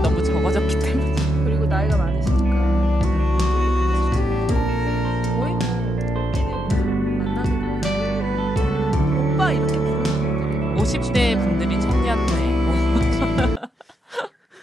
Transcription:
Already playing: G3 B3 F#4 A4
0.02 D2 E3 A3 A4, kick, closed hi-hat
0.06 D3 F#3 C#4
0.11 E4
0.25 C#4
0.44 F#3
0.61 E4
0.81 C#4, closed hi-hat
0.98 E4
1.16 D3, snare, closed hi-hat
1.34 C#4
1.52 F#3
1.71 E4
1.89 B1 C#4, kick, closed hi-hat
2.07 E4
2.24 C2 C3 G3 B3, kick, closed hi-hat
2.29 C3 D4
2.33 E4
2.45 B3
2.63 E3
2.83 D4
3.01 B3 F#4, kick, closed hi-hat
3.19 D4
3.37 C3, snare, closed hi-hat
3.56 B3
3.75 E3
3.93 D4
4.12 A1 B3 G4, kick, closed hi-hat
4.32 D4
4.46 A#1 F3 A#3, kick, closed hi-hat
4.51 C4 C#4 A#4
4.56 A5
4.60 D4
4.69 A4
4.86 D4
5.05 C5
5.24 A4, closed hi-hat
5.42 C5
5.61 A#3, snare, closed hi-hat
5.79 A4
5.98 D4
6.16 C5
6.34 F#1 A4, kick, closed hi-hat
6.53 C5
6.68 G1 G3 A3 F#5 A5 B5, kick, closed hi-hat
6.73 B3 D4
6.78 F#4
6.88 F#4
7.07 B3
7.26 A4
7.44 F#4, kick, closed hi-hat
7.63 A4
7.82 G3 D5, snare, closed hi-hat
8.01 F#4
8.19 B3 B4
8.38 A4
8.56 C#2 F#4 A4, kick, closed hi-hat
8.75 A4
8.90 D2 D3 F#3 A3 F#4 A4 E5 C#6 D6, kick, closed hi-hat
8.96 D3 C#4
9.00 E4
9.12 C#4
9.30 F#3
9.49 E4
9.67 C#4, closed hi-hat
9.86 E4
10.04 D3, snare, closed hi-hat
10.23 C#4
10.42 F#3
10.62 E4
10.78 B1 C#4, kick, closed hi-hat
10.98 E4
11.12 G3 B3 C6 D6, kick, closed hi-hat
11.17 C2 C3 D4
11.22 E4
11.35 B3
11.54 E3 E4
11.72 D4
11.89 B3 F#4, kick, closed hi-hat
12.10 D4
12.28 C3 E4, snare, closed hi-hat
12.46 B3
12.64 E3
12.82 D4
13.01 A1 B3, kick, closed hi-hat
13.19 D4
13.35 F3 A#3, kick, closed hi-hat
13.39 A#1 C4 D4 A5 C6
13.44 A4

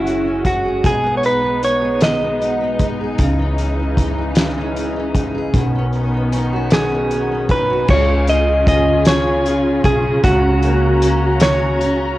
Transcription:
Already playing: F#1 F#2 G#3 C#4 E4 F#4 G#4
0.06 F#4, closed hi-hat
0.25 C#4
0.45 F#4, kick, closed hi-hat
0.65 G#4
0.84 B1 B2 B3 D#4 G#4, kick, closed hi-hat
1.04 B3
1.18 C#5
1.23 D#4 B4, closed hi-hat
1.44 B3
1.63 D#4 C#5, closed hi-hat
1.82 G#4
2.01 B2 D#5, snare, closed hi-hat
2.21 B3
2.41 D#4, closed hi-hat
2.61 B3
2.79 D#4, kick, closed hi-hat
3.01 G#4
3.18 C#2 C#3 E3, kick, closed hi-hat
3.39 C#4
3.58 D#4, closed hi-hat
3.79 C#4
3.97 D#4, kick, closed hi-hat
4.18 G#4
4.35 C#3, snare, closed hi-hat
4.58 C#4
4.76 D#4, closed hi-hat
4.96 C#4
5.15 D#4, kick, closed hi-hat
5.34 G#4
5.53 B1 B2 D#3 B3 C#4, kick, closed hi-hat
5.75 C#4
5.93 D#4, closed hi-hat
6.14 C#4
6.32 D#4, closed hi-hat
6.53 F#4
6.71 B2 G#4, snare, closed hi-hat
6.92 C#4
7.11 D#4, closed hi-hat
7.32 C#4
7.49 D#4 B4, kick, closed hi-hat
7.70 F#4
7.88 C#2 C#3 C#4 F4 G#4 C#5, kick, crash
8.27 C#4 D#5, closed hi-hat
8.67 F4 D#5, kick, closed hi-hat
9.05 C#4 C#5, snare, closed hi-hat
9.46 F4, closed hi-hat
9.84 B1 G#4, kick, closed hi-hat
10.24 C#2 C#3 F#4 A#5, kick, closed hi-hat
10.63 A#3, closed hi-hat
11.02 C#4, closed hi-hat
11.40 C#5, snare, closed hi-hat
11.81 C#4, closed hi-hat

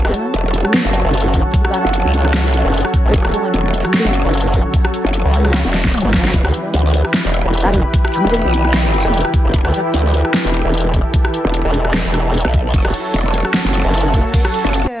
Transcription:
Already playing: F#3 C#4 E4 F#4 A4 B4 C#5 A5 B5
0.05 E1, cross-stick
0.14 closed hi-hat
0.27 F#5
0.31 E1 A4, closed hi-hat
0.54 closed hi-hat
0.65 cross-stick
0.74 snare, closed hi-hat
0.85 F#1
0.94 closed hi-hat
1.05 F#1
1.14 closed hi-hat
1.17 closed hi-hat
1.20 closed hi-hat
1.34 kick, closed hi-hat
1.54 kick, closed hi-hat
1.65 cross-stick
1.74 closed hi-hat
1.85 F#1
1.94 closed hi-hat
2.05 C#2
2.14 closed hi-hat
2.25 cross-stick
2.34 snare, closed hi-hat
2.46 C2
2.54 closed hi-hat
2.65 F#1
2.74 closed hi-hat
2.77 closed hi-hat
2.80 closed hi-hat
2.85 cross-stick
2.94 kick, closed hi-hat
3.05 A1
3.14 F#1, kick, closed hi-hat
3.25 E1, cross-stick
3.34 closed hi-hat
3.54 E1, closed hi-hat
3.74 closed hi-hat
3.85 cross-stick
3.94 snare, closed hi-hat
4.05 F#1
4.14 closed hi-hat
4.25 F#1
4.34 closed hi-hat
4.37 closed hi-hat
4.40 closed hi-hat
4.54 kick, closed hi-hat
4.74 kick, closed hi-hat
4.85 cross-stick
4.94 closed hi-hat
5.05 F#1
5.14 closed hi-hat
5.25 C#2
5.34 closed hi-hat
5.45 cross-stick
5.54 snare, closed hi-hat
5.65 E1
5.74 snare, closed hi-hat
5.85 kick, snare
5.94 closed hi-hat, mid tom
5.97 closed hi-hat
6.01 closed hi-hat
6.05 G1, mid tom
6.14 kick, snare, closed hi-hat
6.25 snare, closed hi-hat
6.34 E1 E3 E4 G4 B4, kick, closed hi-hat
6.45 D2, cross-stick
6.53 B4, closed hi-hat
6.74 D2 G5, closed hi-hat
6.94 closed hi-hat
7.05 cross-stick
7.14 snare, closed hi-hat
7.21 E1 B5
7.34 closed hi-hat
7.45 E1
7.54 closed hi-hat
7.57 closed hi-hat
7.60 closed hi-hat
7.74 kick, closed hi-hat
7.94 kick, closed hi-hat
8.05 cross-stick
8.14 closed hi-hat
8.25 E1
8.34 closed hi-hat
8.45 B1
8.54 closed hi-hat
8.65 cross-stick
8.74 snare, closed hi-hat
8.94 closed hi-hat
9.05 E1
9.14 closed hi-hat
9.17 closed hi-hat
9.21 closed hi-hat
9.25 cross-stick
9.34 kick, closed hi-hat
9.45 G1
9.54 E1 A4, kick, closed hi-hat
9.65 D2, cross-stick
9.74 closed hi-hat
9.94 D2, closed hi-hat
10.10 A5, closed hi-hat
10.25 cross-stick
10.34 snare, closed hi-hat
10.45 E1
10.54 closed hi-hat
10.65 E1
10.74 closed hi-hat
10.77 closed hi-hat
10.80 closed hi-hat
10.94 kick, closed hi-hat
11.14 kick, closed hi-hat
11.25 cross-stick
11.34 closed hi-hat
11.45 E1
11.54 closed hi-hat
11.65 E1
11.74 closed hi-hat
11.85 cross-stick
11.94 snare, closed hi-hat
12.05 E1
12.14 cross-stick, closed hi-hat
12.34 closed hi-hat
12.38 closed hi-hat
12.41 closed hi-hat
12.45 B1, cross-stick
12.54 kick, closed hi-hat
12.74 F#1 F#3 C#4 F#4 C#5, kick, closed hi-hat, ride
12.85 E1, cross-stick
12.94 closed hi-hat
13.03 A4
13.14 E1, closed hi-hat, ride
13.29 F#5
13.34 closed hi-hat
13.45 cross-stick
13.54 snare, closed hi-hat, ride
13.65 F#1
13.74 closed hi-hat
13.85 F#1
13.94 closed hi-hat, ride
13.97 closed hi-hat
14.01 closed hi-hat
14.14 kick, closed hi-hat
14.34 kick, closed hi-hat, ride
14.45 cross-stick
14.54 closed hi-hat
14.65 F#1
14.74 closed hi-hat, ride

